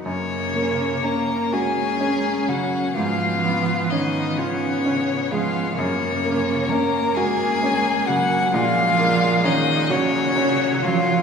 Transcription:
X:1
M:6/8
L:1/8
Q:3/8=43
K:F#
V:1 name="Violin"
c2 a g2 f | e2 d c2 e | c2 a g2 f | e2 d c2 e |]
V:2 name="Violin"
C2 A G2 F | E2 D C2 E | C2 A G2 F | E2 D C2 E |]
V:3 name="Grand piano"
F,, A, C F C C, | G,, B, C E C G, | F,, A, C F C C, | A,, A, C F C F, |]
V:4 name="Viola"
A,3 C3 | B,6 | A,6 | G,3 F,3 |]
V:5 name="Cello" clef=bass
C,2 A, G,2 F, | E,2 D, C,2 E, | C,2 A, G,2 F, | E,2 D, C,2 E, |]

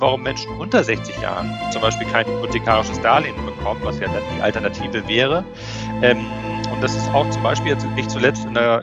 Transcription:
X:1
M:6/8
L:1/8
Q:3/8=85
K:Am
V:1 name="Violin section"
c' c' c' c' c' c' | c' c' c' c' c' c' | c' c' c' b b b | a a a ^g g g |
a6- | a6 |]
V:2 name="Violin section"
A3 c d e | f3 c B A | G A c B3 | c d c B3 |
c6- | c6 |]
V:3 name="Viola section"
[CE] [CE] [CE] [CE] [CE] [CE] | [CF] [CF] [CF] [CF] [CF] [CF] | [CE] [CE] [CE] [DF] [DF] [DF] | [CE] [CE] [CE] [DE] [DE] [DE] |
[CE]6- | [CE]6 |]
V:4 name="Cello section" clef=bass
A,, A,, A,, A,, A,, A,, | A,, A,, A,, A,, A,, A,, | E,, E,, E,, D,, D,, D,, | E,, E,, E,, E,, E,, E,, |
A,,6- | A,,6 |]
V:5 name="Double bass section" clef=bass
A,,, A,,, A,,, A,,, A,,, A,,, | A,,, A,,, A,,, A,,, A,,, A,,, | E,,, E,,, E,,, D,, D,, D,, | E,,, E,,, E,,, E,,, E,,, E,,, |
A,,,6- | A,,,6 |]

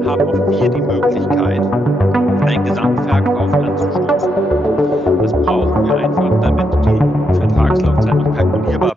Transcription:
X:1
M:4/4
L:1/16
Q:1/4=108
K:G
V:1 name="Synth arpeggio sound" clef=bass
G,, D, G,, G, B,, D, G,, B, G,, D, G,, G, B,, D, G,, B, | G,, D, G,, G, B,, D, G,, B, G,, D, G,, G,, F, D F, G, | D,, A,, D, D, F,, A,, D,, F, D,, A,, D, D, F,, A,, D,, F, | D,, A,, D, D, F,, A,, D,, F, D,, A,, D, D, F,, A,, D,, F, |]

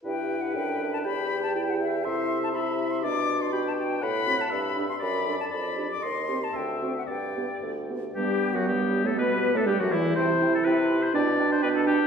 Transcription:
X:1
M:2/4
L:1/16
Q:1/4=120
K:G
V:1 name="Flute"
g3 f g3 a | b3 a g f e2 | c'3 a b3 c' | d'3 c' b a g2 |
b3 a b3 c' | b3 a b3 d' | c'3 a g3 f | g4 z4 |
G3 F G3 A | B3 A G F E2 | g2 g2 g2 g2 | g2 g2 g2 g2 |]
V:2 name="Oboe"
B8 | g8 | e4 e4 | d4 g4 |
f4 e4 | d4 d4 | _e2 z2 =e4 | d6 z2 |
G3 F G3 A | B3 A G F E2 | c3 A B3 c | d3 c B A G2 |]
V:3 name="Clarinet"
G4 A4 | G4 E4 | A4 G4 | G4 F4 |
z2 F2 z2 G2 | z2 A2 z2 G2 | z2 G2 z2 F2 | z2 G2 z2 G2 |
B,8 | G8 | E8 | D8 |]
V:4 name="French horn"
E4 D4 | G8 | E4 E4 | D4 D4 |
z2 C2 z2 D2 | z2 D2 z2 D2 | z2 C2 z2 C2 | z2 B,2 z2 B,2 |
G,3 F, G,3 A, | B,3 A, G, F, E,2 | E2 E2 E2 E2 | D2 D2 D2 D2 |]
V:5 name="Bassoon" clef=bass
G,,4 F,,4 | E,,8 | C,8 | B,,8 |
A,,4 G,,4 | F,,4 =F,,4 | _E,,4 D,,4 | G,,4 D,,4 |
G,,3 F,, G,,3 A,, | B,,3 A,, G,, F,, E,,2 | C,4 C,4 | B,,4 B,,4 |]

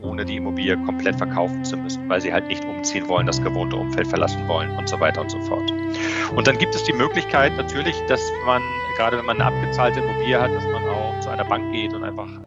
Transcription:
X:1
M:3/4
L:1/16
Q:1/4=58
K:C
V:1 name="Cello"
C8 D4 | E4 G4 E4 | A3 G3 A2 B4 | A6 G2 E2 z2 |]
V:2 name="Grand piano" clef=bass
F,,4 C,8 | C,,4 G,,8 | A,,,4 E,,8 | C,,4 G,,8 |]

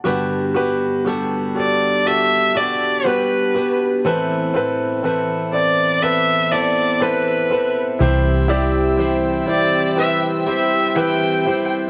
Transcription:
X:1
M:4/4
L:1/16
Q:1/4=60
K:G
V:1 name="String section"
z16 | z16 | [Cege']16 |]
V:2 name="Violin"
z6 d2 e2 d2 B3 z | z6 d2 e2 d2 B3 z | z6 d2 e2 e2 g3 z |]
V:3 name="Grand piano"
[FGB]2 [FGB]2 [FGA]2 [FGA]2 [FGA]2 [FGd]2 [FGB]2 [FGB]2 | [CAB]2 [CAB]2 [CAB]2 [CAd]2 [CAB]2 [CAd]2 [CAB]2 [CAB]2 | [EGc]2 [EGd]2 [EGc]2 [EGc]2 [EGB]2 [EGc]2 [EGB]2 [EGc]2 |]
V:4 name="Grand piano" clef=bass
[G,,D,]6 z8 z2 | [A,,E,]6 z8 z2 | [C,G,]6 z8 z2 |]
V:5 name="Clean electric guitar"
[G,B,DF]2 [DF]2 [G,B,DF]6 [B,DF]2 [G,B,DF]2 [B,DF]2 | [A,,E,B,CE]2 [B,CE]2 [E,B,CE]6 [B,CE]2 [E,B,CE]2 [B,CE]2 | [C,E,G,CE]2 [G,CE]2 [E,G,CE]6 [G,CE]2 [E,G,CE]2 [G,CE]2 |]
V:6 name="Fingered electric bass" clef=bass
z16 | z16 | C,,6 G,,,8 z2 |]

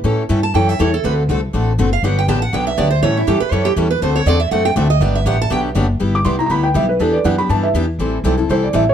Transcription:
X:1
M:4/4
L:1/8
Q:"Swing" 1/4=242
K:G
V:1 name="Felt piano"
z8 | z8 | z8 | z8 |
z8 | z8 | z d' c' _b [b=b] g e B | A d f b a e z2 |
z4 c d e ^c |]
V:2 name="Steel-string acoustic guitar"
z3 a g e ^c A | B z6 =f | f g a f g e d c | ^c E G B c G z B |
c ^c d e f g e _e | d e f a g z3 | z8 | z8 |
z8 |]
V:3 name="Steel-string acoustic guitar"
[E,G,^CEA] z [E,G,CEA] z [E,G,CEA] z [E,G,CEA] z | [D,A,CFA] z [D,A,CFA] z [D,A,CFA] z [D,A,CFA] z | [D,F,B,DG] z [D,F,B,DG] z [D,F,B,DG] z [D,F,B,DG] z | [E,G,^CEA] z [E,G,CEA] z [E,G,CEA] z [E,G,CEA] z |
[D,A,CFA] z [D,A,CFA] z [D,A,CFA] z [D,A,CFA] z | [D,F,B,DG] z [D,F,B,DG] z [D,F,B,DG] z [D,F,B,DG] z | [G,B,EG] z [G,B,EG] [B,EG] [G,B,EG] z [G,B,EG] z | [E,B,DG] z [E,B,DG] [B,DG] [E,B,DG] z [E,B,DG] z |
[E,G,CEA] z [E,G,CEA] [CEA] [E,G,CEA] z [E,G,CEA] z |]
V:4 name="Steel-string acoustic guitar"
[E,G,^CEA] z [E,G,CEA] z [E,G,CEA] z [E,G,CEA] z | [D,A,CFA] z [D,A,CFA] z [D,A,CFA] z [D,A,CFA] z | [D,F,B,DG] z [D,F,B,DG] z [D,F,B,DG] z [D,F,B,DG] z | [E,G,^CEA] z [E,G,CEA] z [E,G,CEA] z [E,G,CEA] z |
[D,A,CFA] z [D,A,CFA] z [D,A,CFA] z [D,A,CFA] z | [D,F,B,DG] z [D,F,B,DG] z [D,F,B,DG] z [D,F,B,DG] z | [G,B,EG] z [G,B,EG] z [G,B,EG] z [G,B,EG] z | [E,G,DEB] z [E,G,DEB] z [E,G,DEB] z [E,G,DEB] z |
[E,G,CEA] z [E,G,CEA] z [E,G,CEA] z [E,G,CEA] z |]
V:5 name="Upright bass" clef=bass
A,,2 G,,2 F,,2 E,,2 | D,,2 C,,2 A,,,2 F,,,2 | G,,,2 A,,,2 B,,,2 D,,2 | A,,2 G,, z F,,2 E,,2 |
D,,2 E,,2 F,,2 D,,2 | G,,,2 A,,,2 B,,,2 F,,,2 | G,,,2 C,,2 D,,2 B,,,2 | E,,2 F,,2 G,,2 E,,2 |
A,,,2 B,,,2 C,,2 A,,,2 |]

